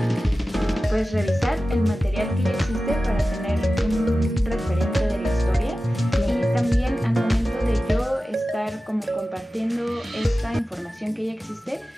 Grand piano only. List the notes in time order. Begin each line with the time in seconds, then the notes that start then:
Already playing: F3 A#3 D#4 G#4
0.54 F3 A#3 D#4 G#4
1.57 F#3 A#3 C#4 A#4
2.16 F#3 A#3 C#4 A#4
2.45 F#3 A#3 C#4 A#4
2.75 F#3 A#3 C#4 A#4
2.89 F#3 A#3 D#4 A#4
3.92 F#3 A#3 D#4 A#4
4.51 F#3 A#3 D#4 F#4
4.81 F#3 A#3 D#4 C#5
5.10 F#3 A#3 D#4 A#4
5.25 F3 A#3 C#4 A#4
6.27 F3 A#3 C#4 A#4
6.86 F3 A#3 C#4 A#4
7.16 F3 A#3 C#4 F4
7.45 F3 A#3 C#4 A#4
10.54 D#4 G#4 A#4